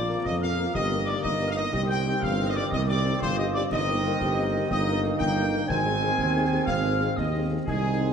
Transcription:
Already playing: tuba A#1, trombone section F3 A#3, euphonium F4, trumpet section D5, woodwind section D5
0.09 french horn section A#3 F4 A#4
0.24 tuba F2, woodwind section D#5, trumpet section D#5, piccolo D#6, concert bass drum, snare
0.41 french horn section A#3 F4 A#4, trumpet section F5, woodwind section F5, piccolo F6
0.58 french horn section A#3 F4 A#4
0.73 tuba G1, trombone section D#3, euphonium G4, trumpet section D#5, woodwind section D#5, piccolo D#6, concert bass drum, snare
0.91 french horn section A#3 D#4 A#4, snare
1.05 french horn section A#3 D#4 A#4, trumpet section D5, woodwind section D5, piccolo D6, snare
1.22 tuba G1, euphonium D#4, woodwind section D#5, trumpet section D#5, piccolo D#6, concert bass drum, snare
1.41 french horn section A#3 D#4 A#4
1.47 woodwind section F5, trumpet section F5, piccolo F6
1.54 french horn section A#3 D#4 A#4, trumpet section D#5, woodwind section D#5, piccolo D#6
1.73 tuba C2, trombone section D#3 C4, euphonium G4, woodwind section D#5, trumpet section D#5, piccolo D#6, concert bass drum, snare, crash
1.88 french horn section C4 D#4 G4, woodwind section G5, trumpet section G5, piccolo G6
2.08 french horn section C4 D#4 G4
2.21 tuba G1, woodwind section F5, trumpet section F5, piccolo F6, concert bass drum, snare
2.40 french horn section C4 D#4 G4
2.46 woodwind section D#5, trumpet section D#5, piccolo D#6
2.54 french horn section C4 D#4 G4, woodwind section D5, trumpet section D5, piccolo D6
2.70 tuba C2, woodwind section D#5, trumpet section D#5, piccolo D#6, concert bass drum, snare
2.86 french horn section C4 D#4 G4, woodwind section D5, trumpet section D5, piccolo D6
3.06 french horn section C4 D#4 G4
3.19 tuba G1, euphonium F4, woodwind section C5, trumpet section C5, piccolo C6, concert bass drum, snare
3.36 french horn section C4 D#4 G4, woodwind section D#5, trumpet section D#5, piccolo D#6
3.53 french horn section C4 D#4 G4, woodwind section D5, trumpet section D5, piccolo D6
3.71 tuba G1, trombone section D#3, euphonium D#4, trumpet section D#5, woodwind section D#5, piccolo D#6, concert bass drum, snare, crash
3.89 french horn section A#3 D#4 A#4
4.06 french horn section A#3 D#4 A#4
4.20 tuba G1, euphonium G4, concert bass drum, snare
4.39 french horn section A#3 D#4 A#4
4.54 french horn section A#3 D#4 A#4
4.69 tuba G1, trombone section A#3, euphonium D#4, woodwind section D#5, trumpet section D#5, piccolo D#6, concert bass drum, snare
4.86 french horn section A#3 D#4 A#4, snare
5.04 french horn section A#3 D#4 A#4, snare
5.18 tuba G1, trumpet section G5, woodwind section G5, piccolo G6, concert bass drum, snare
5.37 french horn section A#3 D#4 A#4
5.54 french horn section A#3 D#4 A#4
5.67 tuba G#1, trombone section D#3 C4, euphonium C4, woodwind section G#5, trumpet section G#5, piccolo G#6, concert bass drum, snare, crash
5.86 french horn section C4 D#4 G#4
6.03 french horn section C4 D#4 G#4
6.18 tuba D#2, concert bass drum, snare
6.36 french horn section C4 D#4 G#4
6.53 french horn section C4 D#4 G#4
6.65 tuba G#1, trumpet section F5, woodwind section F5, piccolo F6, concert bass drum, snare
6.84 french horn section C4 D#4 G#4, snare
7.00 french horn section C4 D#4 G#4, snare
7.16 tuba D#2, euphonium C4, woodwind section D#5, trumpet section D#5, piccolo D#6, concert bass drum, snare
7.33 french horn section C4 D#4 G#4
7.51 french horn section C4 D#4 G#4
7.66 tuba C2, trombone section D#3 G#3, french horn section C4 D#4 G#4, euphonium D#4, trumpet section G#4, woodwind section G#4, piccolo G#5, concert bass drum, snare, crash

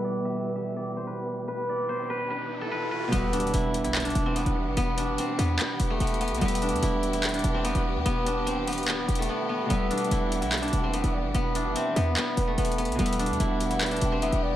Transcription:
Already playing: harp B2 G3 E4 B4, string section E3 B3 G4, guzheng A4 B4, riser
0.04 guzheng D5
0.25 guzheng E5
0.55 guzheng E5
0.76 guzheng D5
0.97 guzheng C5
1.07 guzheng B4
1.48 guzheng B4
1.69 guzheng D5
1.89 guzheng C5
2.10 guzheng B4
2.30 guzheng B4
2.61 guzheng A4
2.71 guzheng B4
2.91 guzheng B4
3.08 harp B2 G3
3.12 808-style bass E1, string section E3 B3 G4, guzheng B3, harp E4 B4, closed hi-hat, impact
3.33 guzheng D4, closed hi-hat
3.40 closed hi-hat
3.47 closed hi-hat
3.54 808-style bass E1, guzheng E4, closed hi-hat
3.74 closed hi-hat
3.84 808-style bass B1, guzheng E4, closed hi-hat
3.95 clap, closed hi-hat
4.00 closed hi-hat
4.04 guzheng D4, closed hi-hat
4.10 closed hi-hat
4.15 808-style bass E1, closed hi-hat
4.26 guzheng C4
4.36 guzheng B3, closed hi-hat
4.46 808-style bass E1, closed hi-hat
4.67 808-style bass G1
4.77 808-style bass E1, guzheng B3, closed hi-hat
4.98 guzheng D4, closed hi-hat
5.08 808-style bass F#1
5.18 guzheng C4, closed hi-hat
5.39 808-style bass E2, guzheng B3, closed hi-hat
5.59 guzheng B3, clap, closed hi-hat
5.80 808-style bass E1, closed hi-hat
5.90 guzheng A3
6.00 808-style bass E1, guzheng B3, closed hi-hat
6.07 closed hi-hat
6.14 closed hi-hat
6.21 guzheng B3, closed hi-hat
6.28 808-style bass B1, closed hi-hat
6.35 harp B2, closed hi-hat
6.40 808-style bass E1, string section E3 B3, harp G3 E4, guzheng B3, closed hi-hat
6.45 harp B4, closed hi-hat
6.55 closed hi-hat
6.62 guzheng D4, closed hi-hat
6.69 808-style bass E2, closed hi-hat
6.76 closed hi-hat
6.83 808-style bass E1, guzheng E4, closed hi-hat
7.03 closed hi-hat
7.13 guzheng E4, closed hi-hat
7.24 clap, closed hi-hat
7.29 closed hi-hat
7.34 guzheng D4, closed hi-hat
7.39 closed hi-hat
7.44 808-style bass E1, closed hi-hat
7.54 guzheng C4
7.64 guzheng B3, closed hi-hat
7.75 808-style bass E1, closed hi-hat
7.96 808-style bass E2
8.06 808-style bass E1, guzheng B3, closed hi-hat
8.26 guzheng D4, closed hi-hat
8.46 guzheng C4, closed hi-hat
8.67 guzheng B3, closed hi-hat, open hi-hat
8.73 closed hi-hat
8.78 closed hi-hat
8.83 closed hi-hat
8.88 808-style bass D1, guzheng B3, clap, closed hi-hat
8.98 808-style bass E1
9.09 808-style bass E1, closed hi-hat
9.15 guzheng A3, closed hi-hat
9.22 closed hi-hat
9.29 guzheng B3
9.49 guzheng B3
9.65 harp B2 G3
9.70 808-style bass E1, guzheng B3, string section B3, harp E4 B4, closed hi-hat
9.90 guzheng D4, soft synth lead F#5, closed hi-hat
9.98 closed hi-hat
10.04 closed hi-hat
10.11 808-style bass E1, guzheng E4, closed hi-hat
10.32 closed hi-hat
10.42 808-style bass B1, guzheng E4, closed hi-hat
10.52 clap, closed hi-hat
10.58 closed hi-hat
10.62 guzheng D4, closed hi-hat
10.68 closed hi-hat
10.73 808-style bass E1, closed hi-hat
10.84 guzheng C4
10.93 guzheng B3, soft synth lead E5, closed hi-hat
11.04 808-style bass E1, closed hi-hat
11.14 soft synth lead D5
11.24 808-style bass G1
11.35 808-style bass E1, guzheng B3, closed hi-hat
11.55 guzheng D4, soft synth lead E5, closed hi-hat
11.65 808-style bass F#1
11.76 guzheng C4, closed hi-hat
11.96 808-style bass E2, guzheng B3, closed hi-hat
12.16 guzheng B3, clap, closed hi-hat
12.37 808-style bass E1, soft synth lead B4, closed hi-hat
12.47 guzheng A3
12.58 808-style bass E1, guzheng B3, closed hi-hat
12.65 closed hi-hat
12.72 closed hi-hat
12.78 guzheng B3, closed hi-hat
12.85 808-style bass B1, closed hi-hat
12.92 harp B2, closed hi-hat
12.98 808-style bass E1, harp G3 E4, guzheng B3, string section G4, closed hi-hat
13.03 harp B4, closed hi-hat
13.13 closed hi-hat
13.19 guzheng D4, soft synth lead F#5, closed hi-hat
13.26 808-style bass E2, closed hi-hat
13.33 closed hi-hat
13.40 808-style bass E1, guzheng E4, closed hi-hat
13.60 closed hi-hat
13.71 guzheng E4, closed hi-hat
13.81 clap, closed hi-hat
13.86 closed hi-hat
13.91 guzheng D4, closed hi-hat
13.96 closed hi-hat
14.01 808-style bass E1, closed hi-hat
14.12 guzheng C4
14.22 guzheng B3, soft synth lead E5, closed hi-hat
14.32 808-style bass E1, closed hi-hat
14.43 soft synth lead D5

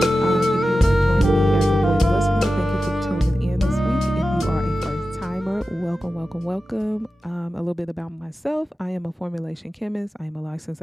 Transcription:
Already playing: fingered electric bass F1, tine electric piano C3 G3 A#3 D#4 F4 D5, tenor saxophone A4
0.01 cross-stick, closed hi-hat
0.42 closed hi-hat
0.64 tenor saxophone A#4
0.81 fingered electric bass F#1, tenor saxophone A#4, kick, closed hi-hat
1.17 tine electric piano G3 D4, kick, closed hi-hat
1.22 fingered electric bass G1, tine electric piano F4 A4, tenor saxophone G4
1.28 tine electric piano A#4
1.61 closed hi-hat
1.84 tenor saxophone F4
2.00 fingered electric bass G1, tenor saxophone F4, kick, closed hi-hat
2.41 tenor saxophone D4, cross-stick, closed hi-hat
2.82 closed hi-hat
3.21 fingered electric bass B1, kick, closed hi-hat
3.57 tine electric piano C3 G3
3.61 fingered electric bass C2, tenor saxophone D#4, tine electric piano D#4 D5, kick, closed hi-hat
3.66 tine electric piano A#3 F4
4.01 closed hi-hat
4.23 tenor saxophone F4
4.40 fingered electric bass G1, tenor saxophone A4, closed hi-hat
4.82 cross-stick, closed hi-hat
5.22 closed hi-hat
5.42 tenor saxophone A#4
5.61 fingered electric bass A1, tenor saxophone C5, kick, closed hi-hat
5.97 tine electric piano F3 A#3
6.01 fingered electric bass A#1, tine electric piano C4, tenor saxophone D5, kick, closed hi-hat
6.05 tine electric piano D4 A4
6.41 closed hi-hat
6.80 fingered electric bass A#1, kick, closed hi-hat
7.22 cross-stick, closed hi-hat
7.63 closed hi-hat
8.01 fingered electric bass A1, kick, closed hi-hat

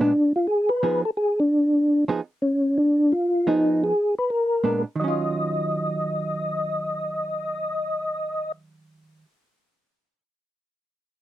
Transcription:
0.00 hollow-body jazz guitar A#2 G#3 B3 D4, tonewheel organ D4
0.36 tonewheel organ F4
0.47 tonewheel organ G#4
0.69 tonewheel organ B4
0.83 hollow-body jazz guitar F3 B3 D#4 G#4
1.05 tonewheel organ A4
1.17 tonewheel organ G#4
1.40 tonewheel organ D4
2.08 hollow-body jazz guitar F3 B3 D#4 G#4
2.42 tonewheel organ C#4
2.78 tonewheel organ D4
3.12 tonewheel organ F4
3.47 hollow-body jazz guitar F3 B3 D#4 G#4, tonewheel organ D#4
3.84 tonewheel organ G#4
4.19 tonewheel organ B4
4.30 tonewheel organ A#4
4.64 hollow-body jazz guitar A#2 G#3 B3 D4
4.96 hollow-body jazz guitar D#3, tonewheel organ D#5
5.01 hollow-body jazz guitar F#3 C#4
5.08 hollow-body jazz guitar F4

